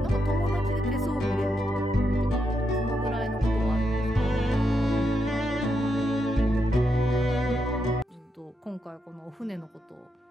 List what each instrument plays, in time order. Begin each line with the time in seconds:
Already playing: nylon-string guitar C4 D4
0.09 fretless electric bass G1, nylon-string guitar G2 G4, tonewheel organ G4 B4 D5 B5
0.27 nylon-string guitar D4
0.46 nylon-string guitar G4
0.64 nylon-string guitar D4
0.84 nylon-string guitar B3
1.02 nylon-string guitar D4
1.20 nylon-string guitar G2 G4
1.39 nylon-string guitar D4
1.57 nylon-string guitar G4
1.76 nylon-string guitar D4
1.93 fretless electric bass G1, nylon-string guitar B3
2.13 nylon-string guitar D4
2.30 fretless electric bass A1, nylon-string guitar A2 F#4, tonewheel organ F#4 A4 A5
2.50 nylon-string guitar D4
2.69 nylon-string guitar F#4
2.87 nylon-string guitar D4
3.05 nylon-string guitar A3
3.24 nylon-string guitar D4
3.39 fretless electric bass A1, nylon-string guitar A2, cello A3, tonewheel organ E4 C#5 A5
3.43 nylon-string guitar E4
3.60 nylon-string guitar C#4
3.79 nylon-string guitar E4
3.97 nylon-string guitar C#4
4.15 fretless electric bass G1, nylon-string guitar A3, cello B3
4.34 nylon-string guitar C#4
4.51 fretless electric bass A1, nylon-string guitar A2 E4, cello C#4
4.70 nylon-string guitar C#4
4.88 nylon-string guitar E4
5.07 nylon-string guitar C#4
5.25 nylon-string guitar A3, cello D4
5.43 nylon-string guitar C#4
5.62 nylon-string guitar A2 E4, cello C#4
5.80 nylon-string guitar C#4
5.99 nylon-string guitar E4
6.17 nylon-string guitar C#4
6.36 fretless electric bass A1, nylon-string guitar A3, cello A3
6.55 nylon-string guitar C#4
6.72 fretless electric bass B1, nylon-string guitar B2 F#4, cello B3, tonewheel organ F#4 B4 D5 B5
6.93 nylon-string guitar D4
7.10 nylon-string guitar F#4
7.29 nylon-string guitar D4
7.48 nylon-string guitar B3
7.66 nylon-string guitar D4
7.84 nylon-string guitar B2 F#4